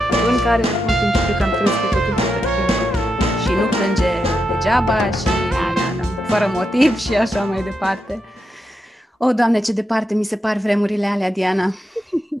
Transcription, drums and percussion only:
0.12 snare loud
0.12 ride medium
0.26 ride soft
0.38 ride medium
0.64 snare loud
0.64 ride medium
0.89 kick loud
0.89 snare soft
0.89 ride medium
1.15 kick loud
1.15 snare loud
1.15 ride medium
1.40 kick loud
1.40 ride medium
1.54 ride soft
1.66 snare loud
1.66 ride medium
1.92 kick loud
1.92 ride medium
2.18 snare loud
2.18 ride medium
2.43 ride medium
2.69 snare loud
2.69 ride medium
2.94 kick loud
2.94 snare soft
2.94 ride medium
3.21 kick loud
3.21 snare loud
3.21 ride medium
3.46 kick medium
3.46 ride medium
3.72 snare loud
3.72 ride loud
3.98 kick loud
3.98 ride medium
4.24 snare medium
4.87 mid tom medium
5.00 floor tom loud
5.13 floor tom loud
5.26 kick loud
5.26 snare loud
5.26 closed hi-hat medium
5.51 kick medium
5.51 closed hi-hat medium
5.77 snare loud
5.77 closed hi-hat loud
6.03 kick loud
6.03 closed hi-hat medium
6.29 snare loud
6.29 closed hi-hat medium
6.55 closed hi-hat medium
6.81 snare loud
6.81 closed hi-hat loud
7.06 kick medium
7.06 snare soft
7.06 closed hi-hat medium
7.32 kick loud
7.32 snare loud
7.32 closed hi-hat loud
7.57 kick loud
7.57 closed hi-hat medium
7.71 closed hi-hat soft
7.84 snare loud
7.84 closed hi-hat loud
8.10 kick loud
8.10 closed hi-hat medium
8.36 snare loud
8.36 closed hi-hat medium
8.49 closed hi-hat soft
8.62 closed hi-hat medium
8.87 snare loud
8.87 closed hi-hat medium
9.12 kick medium
9.12 closed hi-hat medium

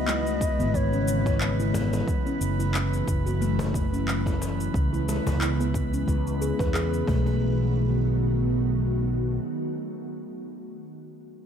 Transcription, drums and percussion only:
0.08 clap medium
0.08 shaker soft
0.27 shaker soft
0.41 kick loud
0.41 shaker medium
0.60 shaker soft
0.74 kick medium
0.74 shaker soft
0.93 shaker soft
1.08 shaker medium
1.26 kick loud
1.26 cajon slap medium
1.26 shaker soft
1.41 clap loud
1.41 shaker soft
1.60 shaker soft
1.74 cajon bass medium
1.74 shaker medium
1.93 cajon slap medium
1.93 shaker soft
2.08 kick loud
2.08 shaker soft
2.27 shaker soft
2.41 shaker medium
2.60 shaker soft
2.74 clap medium
2.74 shaker soft
2.93 shaker soft
3.08 kick loud
3.08 shaker medium
3.27 shaker soft
3.42 shaker soft
3.59 cajon bass medium
3.59 cajon slap medium
3.59 shaker soft
3.74 kick loud
3.74 shaker medium
3.94 shaker soft
4.08 clap medium
4.08 shaker soft
4.26 kick medium
4.26 cajon slap medium
4.26 shaker soft
4.42 cajon slap medium
4.42 shaker medium
4.60 shaker soft
4.74 kick loud
4.74 shaker soft
4.94 shaker soft
5.09 cajon slap medium
5.09 shaker medium
5.27 cajon bass medium
5.27 shaker soft
5.41 clap medium
5.41 shaker soft
5.60 shaker soft
5.74 kick loud
5.74 shaker medium
5.94 shaker soft
6.08 kick medium
6.08 shaker soft
6.27 shaker soft
6.42 shaker medium
6.59 kick loud
6.59 cajon slap medium
6.59 shaker soft
6.74 cajon slap medium
6.74 clap medium
6.74 shaker soft
6.94 shaker soft
7.08 kick loud
7.08 cajon bass medium
7.26 cajon slap soft

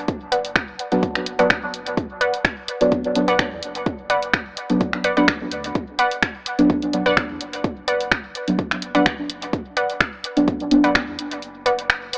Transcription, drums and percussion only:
0.08 kick loud
0.08 closed hi-hat soft
0.32 closed hi-hat medium
0.45 closed hi-hat soft
0.56 finger snap medium
0.56 kick loud
0.56 closed hi-hat soft
0.79 closed hi-hat medium
0.92 closed hi-hat soft
1.03 kick loud
1.03 closed hi-hat soft
1.15 finger snap soft
1.15 closed hi-hat soft
1.26 closed hi-hat medium
1.39 closed hi-hat soft
1.50 finger snap medium
1.50 kick loud
1.50 closed hi-hat soft
1.74 closed hi-hat medium
1.86 closed hi-hat soft
1.97 kick loud
1.97 closed hi-hat soft
2.21 closed hi-hat medium
2.34 closed hi-hat soft
2.45 finger snap medium
2.45 kick loud
2.45 closed hi-hat soft
2.68 closed hi-hat medium
2.81 closed hi-hat soft
2.92 kick loud
2.92 closed hi-hat soft
3.04 closed hi-hat soft
3.15 closed hi-hat medium
3.28 closed hi-hat soft
3.39 finger snap medium
3.39 kick loud
3.39 closed hi-hat soft
3.63 closed hi-hat medium
3.75 closed hi-hat soft
3.86 kick loud
3.86 closed hi-hat soft
4.10 closed hi-hat medium
4.23 closed hi-hat soft
4.34 finger snap medium
4.34 kick loud
4.34 closed hi-hat soft
4.57 closed hi-hat medium
4.70 closed hi-hat soft
4.81 kick loud
4.81 closed hi-hat soft
4.93 finger snap soft
4.93 closed hi-hat soft
5.04 closed hi-hat medium
5.17 closed hi-hat soft
5.28 finger snap medium
5.28 kick loud
5.28 closed hi-hat soft
5.51 closed hi-hat medium
5.64 closed hi-hat soft
5.75 kick loud
5.75 closed hi-hat soft
5.99 closed hi-hat medium
6.11 closed hi-hat soft
6.23 finger snap medium
6.23 kick loud
6.23 closed hi-hat soft
6.46 closed hi-hat medium
6.59 closed hi-hat soft
6.70 kick loud
6.70 closed hi-hat soft
6.82 closed hi-hat soft
6.93 closed hi-hat medium
7.06 closed hi-hat soft
7.17 finger snap medium
7.17 kick loud
7.17 closed hi-hat soft
7.41 closed hi-hat medium
7.53 closed hi-hat soft
7.64 kick loud
7.64 closed hi-hat soft
7.88 closed hi-hat medium
8.01 closed hi-hat soft
8.11 finger snap medium
8.11 kick loud
8.11 closed hi-hat soft
8.35 closed hi-hat medium
8.48 closed hi-hat soft
8.59 kick loud
8.59 closed hi-hat soft
8.71 finger snap soft
8.71 closed hi-hat soft
8.82 closed hi-hat medium
8.95 closed hi-hat soft
9.06 finger snap medium
9.06 kick loud
9.06 closed hi-hat soft
9.30 closed hi-hat medium
9.42 closed hi-hat soft
9.53 kick loud
9.53 closed hi-hat soft
9.77 closed hi-hat medium
9.90 closed hi-hat soft
10.00 finger snap medium
10.00 kick medium
10.00 closed hi-hat soft
10.24 closed hi-hat medium
10.37 closed hi-hat soft
10.48 kick loud
10.48 closed hi-hat soft
10.60 closed hi-hat soft
10.71 closed hi-hat medium
10.84 closed hi-hat soft
10.95 finger snap medium
10.95 kick loud
10.95 closed hi-hat soft
11.19 closed hi-hat medium
11.31 closed hi-hat soft
11.42 closed hi-hat soft
11.66 closed hi-hat medium
11.79 closed hi-hat soft
11.90 finger snap medium
11.90 closed hi-hat soft
12.13 closed hi-hat medium

